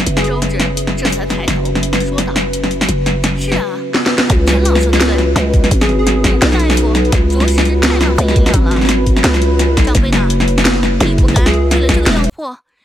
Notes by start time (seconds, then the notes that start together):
Already playing: C#4 F#4 B4 E5
0.06 F#1, closed hi-hat
0.17 G#4, snare
0.24 closed hi-hat
0.42 snare, closed hi-hat
0.60 snare, closed hi-hat
0.77 closed hi-hat
0.87 snare
1.05 snare
1.12 closed hi-hat
1.30 snare, closed hi-hat
1.48 F#1, snare, closed hi-hat
1.65 closed hi-hat
1.75 snare
1.83 closed hi-hat
1.93 snare
2.00 closed hi-hat
2.18 snare, closed hi-hat
2.36 snare
2.53 closed hi-hat
2.64 snare
2.71 closed hi-hat
2.81 snare
2.89 F#1, closed hi-hat
3.06 snare, closed hi-hat
3.24 snare, closed hi-hat
3.41 closed hi-hat
3.52 snare
3.94 snare
4.06 snare
4.18 snare
4.30 C#2, kick, snare, closed hi-hat
4.47 snare, open hi-hat
4.65 closed hi-hat
4.75 snare
4.83 closed hi-hat
4.93 snare
5.01 snare, closed hi-hat
5.18 snare
5.36 C#2, snare, closed hi-hat
5.54 kick, closed hi-hat
5.64 snare, open hi-hat
5.71 G#1, kick, closed hi-hat
5.81 G#4, snare
5.89 open hi-hat
5.99 G#4
6.07 snare, closed hi-hat
6.24 kick, snare, closed hi-hat
6.42 B1, snare, closed hi-hat
6.52 snare
6.60 open hi-hat
6.70 snare
6.77 closed hi-hat
6.95 snare, closed hi-hat
7.05 open hi-hat
7.12 C#2, kick, snare, closed hi-hat
7.30 open hi-hat
7.40 snare
7.48 closed hi-hat
7.58 snare
7.65 closed hi-hat
7.83 snare, closed hi-hat
8.01 snare
8.18 C#2, closed hi-hat
8.28 snare
8.36 kick, closed hi-hat
8.46 snare, open hi-hat
8.54 G#1, kick, closed hi-hat
8.71 snare, open hi-hat
8.76 snare
8.81 snare
8.85 snare
8.89 snare, closed hi-hat
9.07 kick, closed hi-hat
9.16 snare
9.24 C#2, snare, closed hi-hat
9.34 snare
9.42 open hi-hat
9.59 snare, closed hi-hat
9.73 C2, kick, snare, closed hi-hat
9.87 open hi-hat
9.95 F#1 C#4, kick, snare, closed hi-hat
10.13 snare, open hi-hat
10.25 F#4 B4
10.30 closed hi-hat
10.35 E5
10.40 snare
10.48 closed hi-hat
10.58 snare
10.65 snare, closed hi-hat
10.83 snare
11.00 F#1, snare, closed hi-hat
11.18 kick, closed hi-hat
11.28 snare, open hi-hat
11.36 C#2, kick, closed hi-hat
11.46 G#4, snare
11.54 open hi-hat
11.71 snare, closed hi-hat
11.89 kick, snare, closed hi-hat
12.06 E1, snare, closed hi-hat
12.17 snare
12.24 open hi-hat